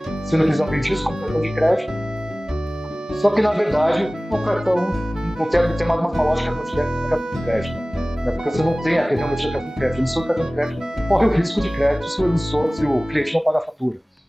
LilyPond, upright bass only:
\new Staff \with { instrumentName = "Upright bass" } { \clef bass \time 6/8 \key d \major \tempo 4. = 99 g,,4. g,,4. | a,,4. a,,4. | d,4. d,4. | \key a \major a,,4. a,,4. |
a,,4. a,,4. | e,,4. e,,4. | e,,4. e,,4. | e,,4. e,,4. |
e,,4. e,,4. | a,,4. a,,4. | a,,4. a,,4. | }